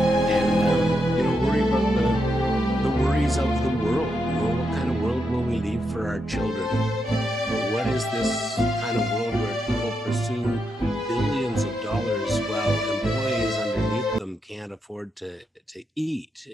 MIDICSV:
0, 0, Header, 1, 6, 480
1, 0, Start_track
1, 0, Key_signature, 0, "minor"
1, 0, Tempo, 747198
1, 903, Time_signature, 3, 2, 24, 8
1, 1382, Tempo, 797872
1, 1862, Tempo, 853485
1, 3302, Tempo, 798935
1, 4262, Tempo, 739827
1, 8853, End_track
2, 0, Start_track
2, 0, Title_t, "Violin section"
2, 0, Program_c, 0, 48
2, 0, Note_on_c, 0, 80, 92
2, 901, Note_off_c, 0, 80, 0
2, 910, Note_on_c, 0, 76, 71
2, 1138, Note_off_c, 0, 76, 0
2, 1145, Note_on_c, 0, 74, 63
2, 1385, Note_off_c, 0, 74, 0
2, 1390, Note_on_c, 0, 72, 60
2, 1622, Note_off_c, 0, 72, 0
2, 1622, Note_on_c, 0, 71, 57
2, 1856, Note_on_c, 0, 69, 57
2, 1865, Note_off_c, 0, 71, 0
2, 2336, Note_on_c, 0, 68, 54
2, 2337, Note_off_c, 0, 69, 0
2, 3552, Note_off_c, 0, 68, 0
2, 3793, Note_on_c, 0, 72, 91
2, 4237, Note_off_c, 0, 72, 0
2, 4259, Note_on_c, 0, 74, 94
2, 4699, Note_off_c, 0, 74, 0
2, 4703, Note_on_c, 0, 77, 62
2, 4744, Note_on_c, 0, 76, 96
2, 4746, Note_off_c, 0, 77, 0
2, 5215, Note_on_c, 0, 77, 92
2, 5218, Note_off_c, 0, 76, 0
2, 5691, Note_on_c, 0, 74, 88
2, 5697, Note_off_c, 0, 77, 0
2, 6423, Note_off_c, 0, 74, 0
2, 6667, Note_on_c, 0, 71, 85
2, 7117, Note_off_c, 0, 71, 0
2, 7136, Note_on_c, 0, 72, 85
2, 7611, Note_off_c, 0, 72, 0
2, 7623, Note_on_c, 0, 74, 97
2, 8104, Note_off_c, 0, 74, 0
2, 8108, Note_on_c, 0, 76, 94
2, 8575, Note_off_c, 0, 76, 0
2, 8586, Note_on_c, 0, 72, 90
2, 8853, Note_off_c, 0, 72, 0
2, 8853, End_track
3, 0, Start_track
3, 0, Title_t, "Violin section"
3, 0, Program_c, 1, 48
3, 0, Note_on_c, 1, 60, 98
3, 421, Note_off_c, 1, 60, 0
3, 431, Note_on_c, 1, 71, 82
3, 788, Note_off_c, 1, 71, 0
3, 789, Note_on_c, 1, 69, 87
3, 894, Note_off_c, 1, 69, 0
3, 901, Note_on_c, 1, 69, 88
3, 1372, Note_off_c, 1, 69, 0
3, 1383, Note_on_c, 1, 67, 87
3, 1854, Note_on_c, 1, 65, 76
3, 1863, Note_off_c, 1, 67, 0
3, 2324, Note_off_c, 1, 65, 0
3, 2330, Note_on_c, 1, 65, 71
3, 2808, Note_off_c, 1, 65, 0
3, 2816, Note_on_c, 1, 64, 57
3, 3551, Note_off_c, 1, 64, 0
3, 3798, Note_on_c, 1, 69, 70
3, 4240, Note_off_c, 1, 69, 0
3, 4266, Note_on_c, 1, 67, 81
3, 5218, Note_on_c, 1, 65, 69
3, 5220, Note_off_c, 1, 67, 0
3, 5689, Note_off_c, 1, 65, 0
3, 5695, Note_on_c, 1, 67, 63
3, 5934, Note_off_c, 1, 67, 0
3, 5952, Note_on_c, 1, 69, 64
3, 6185, Note_off_c, 1, 69, 0
3, 6194, Note_on_c, 1, 65, 62
3, 6427, Note_off_c, 1, 65, 0
3, 6429, Note_on_c, 1, 67, 68
3, 6663, Note_off_c, 1, 67, 0
3, 6669, Note_on_c, 1, 68, 69
3, 7144, Note_off_c, 1, 68, 0
3, 7146, Note_on_c, 1, 64, 61
3, 7379, Note_off_c, 1, 64, 0
3, 7387, Note_on_c, 1, 64, 67
3, 8093, Note_off_c, 1, 64, 0
3, 8106, Note_on_c, 1, 72, 67
3, 8582, Note_on_c, 1, 69, 71
3, 8584, Note_off_c, 1, 72, 0
3, 8853, Note_off_c, 1, 69, 0
3, 8853, End_track
4, 0, Start_track
4, 0, Title_t, "Viola section"
4, 0, Program_c, 2, 48
4, 0, Note_on_c, 2, 56, 74
4, 57, Note_on_c, 2, 52, 55
4, 174, Note_off_c, 2, 52, 0
4, 181, Note_on_c, 2, 52, 57
4, 295, Note_off_c, 2, 52, 0
4, 303, Note_on_c, 2, 52, 56
4, 419, Note_off_c, 2, 52, 0
4, 427, Note_on_c, 2, 52, 59
4, 538, Note_off_c, 2, 52, 0
4, 546, Note_on_c, 2, 52, 55
4, 656, Note_off_c, 2, 52, 0
4, 663, Note_on_c, 2, 52, 58
4, 776, Note_off_c, 2, 52, 0
4, 784, Note_on_c, 2, 52, 55
4, 899, Note_off_c, 2, 56, 0
4, 902, Note_off_c, 2, 52, 0
4, 904, Note_on_c, 2, 48, 67
4, 904, Note_on_c, 2, 57, 66
4, 1012, Note_off_c, 2, 48, 0
4, 1017, Note_on_c, 2, 52, 58
4, 1137, Note_off_c, 2, 52, 0
4, 1141, Note_on_c, 2, 48, 60
4, 1260, Note_off_c, 2, 48, 0
4, 1260, Note_on_c, 2, 52, 54
4, 1376, Note_on_c, 2, 48, 56
4, 1382, Note_off_c, 2, 52, 0
4, 1496, Note_off_c, 2, 48, 0
4, 1501, Note_on_c, 2, 52, 51
4, 1617, Note_on_c, 2, 48, 50
4, 1619, Note_off_c, 2, 52, 0
4, 1738, Note_off_c, 2, 48, 0
4, 1741, Note_on_c, 2, 52, 50
4, 1845, Note_off_c, 2, 57, 0
4, 1855, Note_on_c, 2, 50, 49
4, 1855, Note_on_c, 2, 59, 53
4, 1864, Note_off_c, 2, 52, 0
4, 1968, Note_off_c, 2, 50, 0
4, 1977, Note_on_c, 2, 53, 45
4, 2098, Note_off_c, 2, 53, 0
4, 2098, Note_on_c, 2, 57, 50
4, 2217, Note_on_c, 2, 53, 42
4, 2218, Note_off_c, 2, 57, 0
4, 2339, Note_off_c, 2, 53, 0
4, 2339, Note_on_c, 2, 52, 53
4, 2452, Note_off_c, 2, 52, 0
4, 2460, Note_on_c, 2, 56, 45
4, 2581, Note_off_c, 2, 56, 0
4, 2587, Note_on_c, 2, 52, 46
4, 2698, Note_on_c, 2, 56, 45
4, 2704, Note_off_c, 2, 52, 0
4, 2821, Note_off_c, 2, 56, 0
4, 2823, Note_on_c, 2, 52, 46
4, 2941, Note_on_c, 2, 56, 43
4, 2944, Note_off_c, 2, 52, 0
4, 3063, Note_off_c, 2, 56, 0
4, 3066, Note_on_c, 2, 52, 43
4, 3186, Note_off_c, 2, 52, 0
4, 3196, Note_on_c, 2, 56, 40
4, 3306, Note_on_c, 2, 52, 39
4, 3309, Note_off_c, 2, 56, 0
4, 3429, Note_on_c, 2, 56, 41
4, 3430, Note_off_c, 2, 52, 0
4, 3550, Note_on_c, 2, 52, 43
4, 3555, Note_off_c, 2, 56, 0
4, 3666, Note_off_c, 2, 59, 0
4, 3675, Note_off_c, 2, 52, 0
4, 3683, Note_on_c, 2, 56, 40
4, 3794, Note_on_c, 2, 57, 68
4, 3795, Note_on_c, 2, 60, 65
4, 3799, Note_off_c, 2, 56, 0
4, 3842, Note_off_c, 2, 57, 0
4, 3843, Note_off_c, 2, 60, 0
4, 4027, Note_on_c, 2, 57, 59
4, 4028, Note_on_c, 2, 60, 57
4, 4075, Note_off_c, 2, 57, 0
4, 4076, Note_off_c, 2, 60, 0
4, 4261, Note_on_c, 2, 57, 61
4, 4264, Note_on_c, 2, 60, 57
4, 4313, Note_off_c, 2, 57, 0
4, 4316, Note_off_c, 2, 60, 0
4, 4509, Note_on_c, 2, 57, 56
4, 4511, Note_on_c, 2, 60, 57
4, 4560, Note_off_c, 2, 57, 0
4, 4563, Note_off_c, 2, 60, 0
4, 4745, Note_on_c, 2, 57, 57
4, 4750, Note_on_c, 2, 60, 57
4, 4797, Note_off_c, 2, 57, 0
4, 4802, Note_off_c, 2, 60, 0
4, 4973, Note_on_c, 2, 60, 57
4, 4976, Note_on_c, 2, 57, 58
4, 5025, Note_off_c, 2, 60, 0
4, 5028, Note_off_c, 2, 57, 0
4, 5216, Note_on_c, 2, 59, 59
4, 5217, Note_on_c, 2, 65, 62
4, 5268, Note_off_c, 2, 59, 0
4, 5269, Note_off_c, 2, 65, 0
4, 5448, Note_on_c, 2, 65, 58
4, 5450, Note_on_c, 2, 59, 59
4, 5500, Note_off_c, 2, 65, 0
4, 5502, Note_off_c, 2, 59, 0
4, 5694, Note_on_c, 2, 65, 57
4, 5698, Note_on_c, 2, 59, 55
4, 5746, Note_off_c, 2, 65, 0
4, 5750, Note_off_c, 2, 59, 0
4, 5935, Note_on_c, 2, 59, 54
4, 5937, Note_on_c, 2, 65, 52
4, 5987, Note_off_c, 2, 59, 0
4, 5989, Note_off_c, 2, 65, 0
4, 6181, Note_on_c, 2, 59, 51
4, 6182, Note_on_c, 2, 65, 51
4, 6233, Note_off_c, 2, 59, 0
4, 6234, Note_off_c, 2, 65, 0
4, 6420, Note_on_c, 2, 59, 54
4, 6423, Note_on_c, 2, 65, 55
4, 6472, Note_off_c, 2, 59, 0
4, 6475, Note_off_c, 2, 65, 0
4, 6662, Note_on_c, 2, 59, 61
4, 6665, Note_on_c, 2, 64, 61
4, 6714, Note_off_c, 2, 59, 0
4, 6717, Note_off_c, 2, 64, 0
4, 6901, Note_on_c, 2, 64, 55
4, 6902, Note_on_c, 2, 59, 55
4, 6953, Note_off_c, 2, 64, 0
4, 6954, Note_off_c, 2, 59, 0
4, 7142, Note_on_c, 2, 59, 55
4, 7145, Note_on_c, 2, 64, 55
4, 7194, Note_off_c, 2, 59, 0
4, 7196, Note_off_c, 2, 64, 0
4, 7378, Note_on_c, 2, 59, 51
4, 7380, Note_on_c, 2, 64, 52
4, 7430, Note_off_c, 2, 59, 0
4, 7432, Note_off_c, 2, 64, 0
4, 7628, Note_on_c, 2, 59, 55
4, 7632, Note_on_c, 2, 64, 52
4, 7680, Note_off_c, 2, 59, 0
4, 7684, Note_off_c, 2, 64, 0
4, 7870, Note_on_c, 2, 64, 59
4, 7871, Note_on_c, 2, 59, 58
4, 7922, Note_off_c, 2, 64, 0
4, 7923, Note_off_c, 2, 59, 0
4, 8110, Note_on_c, 2, 57, 58
4, 8111, Note_on_c, 2, 64, 60
4, 8162, Note_off_c, 2, 57, 0
4, 8163, Note_off_c, 2, 64, 0
4, 8343, Note_on_c, 2, 57, 55
4, 8345, Note_on_c, 2, 64, 55
4, 8394, Note_off_c, 2, 57, 0
4, 8397, Note_off_c, 2, 64, 0
4, 8582, Note_on_c, 2, 57, 57
4, 8584, Note_on_c, 2, 64, 56
4, 8634, Note_off_c, 2, 57, 0
4, 8636, Note_off_c, 2, 64, 0
4, 8820, Note_on_c, 2, 64, 55
4, 8822, Note_on_c, 2, 57, 52
4, 8853, Note_off_c, 2, 57, 0
4, 8853, Note_off_c, 2, 64, 0
4, 8853, End_track
5, 0, Start_track
5, 0, Title_t, "Cello section"
5, 0, Program_c, 3, 48
5, 0, Note_on_c, 3, 40, 75
5, 875, Note_off_c, 3, 40, 0
5, 899, Note_on_c, 3, 36, 66
5, 1842, Note_off_c, 3, 36, 0
5, 1862, Note_on_c, 3, 38, 54
5, 2330, Note_off_c, 3, 38, 0
5, 2338, Note_on_c, 3, 40, 50
5, 3644, Note_off_c, 3, 40, 0
5, 3793, Note_on_c, 3, 45, 68
5, 3841, Note_off_c, 3, 45, 0
5, 4027, Note_on_c, 3, 45, 64
5, 4075, Note_off_c, 3, 45, 0
5, 4261, Note_on_c, 3, 45, 71
5, 4313, Note_off_c, 3, 45, 0
5, 4507, Note_on_c, 3, 45, 64
5, 4559, Note_off_c, 3, 45, 0
5, 4745, Note_on_c, 3, 45, 72
5, 4797, Note_off_c, 3, 45, 0
5, 4987, Note_on_c, 3, 45, 65
5, 5039, Note_off_c, 3, 45, 0
5, 5218, Note_on_c, 3, 45, 64
5, 5270, Note_off_c, 3, 45, 0
5, 5458, Note_on_c, 3, 45, 63
5, 5510, Note_off_c, 3, 45, 0
5, 5697, Note_on_c, 3, 45, 64
5, 5749, Note_off_c, 3, 45, 0
5, 5942, Note_on_c, 3, 45, 59
5, 5994, Note_off_c, 3, 45, 0
5, 6186, Note_on_c, 3, 45, 65
5, 6238, Note_off_c, 3, 45, 0
5, 6426, Note_on_c, 3, 45, 58
5, 6478, Note_off_c, 3, 45, 0
5, 6668, Note_on_c, 3, 44, 65
5, 6720, Note_off_c, 3, 44, 0
5, 6908, Note_on_c, 3, 44, 61
5, 6960, Note_off_c, 3, 44, 0
5, 7146, Note_on_c, 3, 44, 66
5, 7198, Note_off_c, 3, 44, 0
5, 7385, Note_on_c, 3, 44, 59
5, 7437, Note_off_c, 3, 44, 0
5, 7630, Note_on_c, 3, 44, 65
5, 7682, Note_off_c, 3, 44, 0
5, 7867, Note_on_c, 3, 44, 64
5, 7918, Note_off_c, 3, 44, 0
5, 8103, Note_on_c, 3, 45, 68
5, 8154, Note_off_c, 3, 45, 0
5, 8339, Note_on_c, 3, 45, 59
5, 8391, Note_off_c, 3, 45, 0
5, 8581, Note_on_c, 3, 45, 69
5, 8633, Note_off_c, 3, 45, 0
5, 8821, Note_on_c, 3, 45, 65
5, 8853, Note_off_c, 3, 45, 0
5, 8853, End_track
6, 0, Start_track
6, 0, Title_t, "Double bass section"
6, 0, Program_c, 4, 48
6, 0, Note_on_c, 4, 28, 78
6, 877, Note_off_c, 4, 28, 0
6, 903, Note_on_c, 4, 36, 72
6, 1844, Note_off_c, 4, 36, 0
6, 1866, Note_on_c, 4, 38, 62
6, 2332, Note_off_c, 4, 38, 0
6, 2341, Note_on_c, 4, 28, 52
6, 3646, Note_off_c, 4, 28, 0
6, 3793, Note_on_c, 4, 33, 74
6, 3841, Note_off_c, 4, 33, 0
6, 4025, Note_on_c, 4, 33, 63
6, 4073, Note_off_c, 4, 33, 0
6, 4264, Note_on_c, 4, 33, 64
6, 4316, Note_off_c, 4, 33, 0
6, 4504, Note_on_c, 4, 33, 65
6, 4556, Note_off_c, 4, 33, 0
6, 4743, Note_on_c, 4, 33, 68
6, 4795, Note_off_c, 4, 33, 0
6, 4979, Note_on_c, 4, 33, 64
6, 5031, Note_off_c, 4, 33, 0
6, 5215, Note_on_c, 4, 33, 67
6, 5266, Note_off_c, 4, 33, 0
6, 5461, Note_on_c, 4, 33, 60
6, 5513, Note_off_c, 4, 33, 0
6, 5699, Note_on_c, 4, 33, 63
6, 5751, Note_off_c, 4, 33, 0
6, 5943, Note_on_c, 4, 33, 64
6, 5995, Note_off_c, 4, 33, 0
6, 6185, Note_on_c, 4, 33, 65
6, 6237, Note_off_c, 4, 33, 0
6, 6428, Note_on_c, 4, 33, 61
6, 6479, Note_off_c, 4, 33, 0
6, 6669, Note_on_c, 4, 32, 67
6, 6721, Note_off_c, 4, 32, 0
6, 6907, Note_on_c, 4, 32, 62
6, 6959, Note_off_c, 4, 32, 0
6, 7146, Note_on_c, 4, 32, 64
6, 7198, Note_off_c, 4, 32, 0
6, 7384, Note_on_c, 4, 32, 64
6, 7436, Note_off_c, 4, 32, 0
6, 7628, Note_on_c, 4, 32, 66
6, 7680, Note_off_c, 4, 32, 0
6, 7871, Note_on_c, 4, 32, 62
6, 7923, Note_off_c, 4, 32, 0
6, 8105, Note_on_c, 4, 33, 70
6, 8157, Note_off_c, 4, 33, 0
6, 8343, Note_on_c, 4, 33, 59
6, 8395, Note_off_c, 4, 33, 0
6, 8579, Note_on_c, 4, 33, 67
6, 8631, Note_off_c, 4, 33, 0
6, 8823, Note_on_c, 4, 33, 61
6, 8853, Note_off_c, 4, 33, 0
6, 8853, End_track
0, 0, End_of_file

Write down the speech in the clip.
and um, you know, worry about the the worries of the world. Well, what kind of world will we leave for our children? What is this kind of world where people pursue billions of dollars while employees underneath them can't afford to to eat?